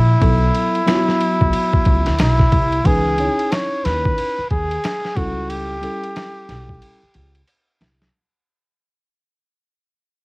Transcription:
Already playing: A#1 E4
0.20 B1 F#3 B3 E4 A4, kick, ride
0.54 ride
0.75 ride
0.86 F#3 B3 E4 F4, snare, hi-hat pedal, ride
0.95 F#4
1.09 snare
1.21 ride
1.41 C#2, kick
1.53 ride
1.73 kick
1.85 C#2, kick, ride
2.06 D2, snare, ride
2.19 B1 E4, snare, hi-hat pedal, ride
2.39 kick, snare
2.52 C2, kick, ride
2.72 ride
2.84 C#2 E3 C#4 D#4 G#4 B4, kick, ride
3.18 D#3 C#4 D#4 C#5, ride
3.24 E4
3.39 ride
3.52 C#5, snare, hi-hat pedal, ride
3.85 D#2 B4, snare, ride
4.05 kick
4.18 ride
4.38 muted upright bass stroke
4.50 D#2 G#4, kick, ride
4.71 ride
4.84 snare, hi-hat pedal, ride
5.05 snare
5.15 C#2 G3 C#4 E4 F#4 A4, kick, ride
5.49 G4, ride
5.81 G3 C#4 E4 A4, ride
6.03 ride
6.16 snare, hi-hat pedal, ride
6.49 B1, snare, ride
6.69 kick
6.82 ride
7.03 muted upright bass stroke
7.14 C#2, ride
7.35 ride
7.48 hi-hat pedal, ride
7.81 C2, snare, ride
8.02 snare

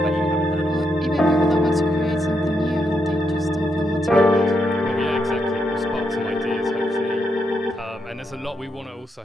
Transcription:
Already playing: F2 D#3 A4 C5 A5
1.18 F3 A3 D#4
4.08 G2 A#3 G4
4.13 A#3 G4 A4 D5

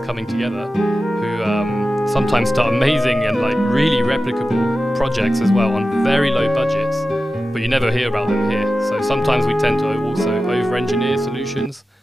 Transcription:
Already playing: C3 A#3 E4
0.28 A#3 C#4 E4
0.55 G4
0.74 F3 G#3 D#4 G4
0.79 G#4
1.02 A#4
1.39 A#4
1.45 G#3 D#4 G#4
1.68 C3
2.16 G#3 D#4 G4
2.41 C5
2.62 C#3 B3 D#4 F4 C#5
2.87 D#5
3.33 B3 D#4 F4 B4
3.57 G#3
4.04 B3 D#4 F4
4.31 G#4
4.50 C3 A#3 D#4 G4
4.54 A#4
4.77 C5
5.20 A#3 D#4 G4
5.43 G3 G4
5.91 A#3 D#4 G4
6.17 C#5
6.38 D#3 C#4 G4
7.09 C#4 G4
7.34 A#2
7.80 C#4 G4 C5
8.06 G#4
8.24 G#3 C4 D#4 G5
8.28 D#4 G4 A#4 C5
8.52 C5
8.99 C4 D#4 G#4
9.22 D#3
9.69 C4 D#4
10.14 F#3 A#3 E4 G#4
10.18 E4 G#4 A#4 C#5
10.43 F#4
10.87 A#3 E4 G#4
11.10 C#3
11.57 A#3 E4 G#4

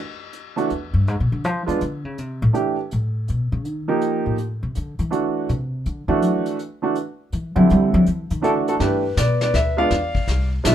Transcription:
0.33 closed hi-hat
0.56 E3 A3 D4 F#4, closed hi-hat
0.70 E2, closed hi-hat
0.94 G2
1.07 G#2, closed hi-hat
1.20 B2
1.32 D3
1.44 F3, closed hi-hat
1.66 E3 G#3 B3 D4 F4, closed hi-hat
1.81 D3, closed hi-hat
2.05 C#3
2.18 C3, closed hi-hat
2.42 A2
2.53 E3 A3 D4 G4, closed hi-hat
2.91 A2, closed hi-hat
3.28 B2, closed hi-hat
3.52 C#3
3.65 D#3, closed hi-hat
3.88 F3 A#3 D#4 G4
4.01 closed hi-hat
4.26 A2
4.38 closed hi-hat
4.63 C3
4.75 D3, closed hi-hat
4.99 E3, closed hi-hat
5.11 E3 A3 D4 F#4, closed hi-hat
5.49 C3, closed hi-hat
5.86 D3, closed hi-hat
6.08 E3 A3 D4 F#4
6.22 F#3, closed hi-hat
6.46 closed hi-hat
6.59 closed hi-hat
6.82 E3 A3 D4 F#4
6.95 closed hi-hat
7.32 E3, closed hi-hat
7.56 D3 F#3 G3 C4 E4
7.70 G3, closed hi-hat
7.94 F#3
8.06 E3, closed hi-hat
8.30 D#3, closed hi-hat
8.42 D3 E3 A3 D4 E4 F#4 A4, closed hi-hat
8.68 F#4 A4, closed hi-hat
8.79 G2 E3 A3 D4 G4 B4, brush sweep, kick, snare
9.17 B2 B4 D5, kick, snare, hi-hat pedal
9.41 B4 D5, snare
9.54 D2 B4 E5, kick, snare
9.77 G#3 B3 D4 F4 D5 F5
9.91 E2, brush sweep, kick, snare
10.15 kick
10.28 C2, kick, snare
10.64 B1 G#3 B3 D4 F4 B4 E5, kick, snare, hi-hat pedal

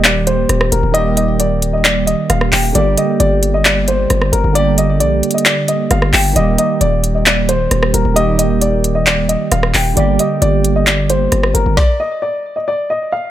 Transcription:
Already playing: D#1 D#3 G3 A#3 G4
0.04 D5, clap, closed hi-hat
0.27 C5, closed hi-hat
0.49 D#1, cross-stick, closed hi-hat
0.61 cross-stick
0.72 D#1 A#4, closed hi-hat
0.83 D#1
0.92 D#3 G3 A#3 D#5, closed hi-hat
0.98 G4
1.17 D#5, closed hi-hat
1.40 D5, closed hi-hat
1.62 closed hi-hat
1.73 D#5
1.84 D5, clap, closed hi-hat
2.07 D#5, closed hi-hat
2.30 D#1 F5, cross-stick, closed hi-hat
2.41 cross-stick
2.52 D#1 G5, clap, open hi-hat
2.72 G1 D3 G3 A#3 D5, closed hi-hat
2.78 G4
2.98 D#5, closed hi-hat
3.20 G1 D5, closed hi-hat
3.43 closed hi-hat
3.54 D#5
3.65 D5, clap, closed hi-hat
3.88 C5, closed hi-hat
4.10 G1, cross-stick, closed hi-hat
4.22 cross-stick
4.32 G1 A#4, closed hi-hat
4.44 G1
4.53 D3 G3 A#3 D5, closed hi-hat
4.58 G4
4.78 D#5, closed hi-hat
5.00 A#1 D5, closed hi-hat
5.23 closed hi-hat
5.31 D#5, closed hi-hat
5.38 closed hi-hat
5.46 D5, clap, closed hi-hat
5.68 D#5, closed hi-hat
5.91 G1 F5, cross-stick, closed hi-hat
6.02 cross-stick
6.13 G1 G5, clap, open hi-hat
6.33 D#1 D#3 G3 A#3 D#5, closed hi-hat
6.39 G4
6.58 D#5, closed hi-hat
6.81 D#1 D5, closed hi-hat
7.04 closed hi-hat
7.15 D#5
7.26 D5, clap, closed hi-hat
7.49 C5, closed hi-hat
7.71 D#1, cross-stick, closed hi-hat
7.83 cross-stick
7.94 D#1 A#4, closed hi-hat
8.05 D#1
8.14 D#3 G3 A#3 D#5, closed hi-hat
8.19 G4
8.39 D#5, closed hi-hat
8.61 D5, closed hi-hat
8.84 closed hi-hat
8.95 D#5
9.06 D5, clap, closed hi-hat
9.29 D#5, closed hi-hat
9.52 D#1 F5, cross-stick, closed hi-hat
9.63 cross-stick
9.74 D#1 G5, clap, open hi-hat
9.94 G1 D3 G3 A#3 D5, closed hi-hat
10.00 G4
10.19 D#5, closed hi-hat
10.42 G1 D5, closed hi-hat
10.64 closed hi-hat
10.76 D#5
10.87 D5, clap, closed hi-hat
11.10 C5, closed hi-hat
11.32 G1, cross-stick, closed hi-hat
11.43 cross-stick
11.54 G1 A#4, closed hi-hat
11.66 G1
11.77 D5, kick, snare
12.00 D#5
12.22 D5
12.56 D#5
12.68 D5
12.90 D#5
13.12 F5

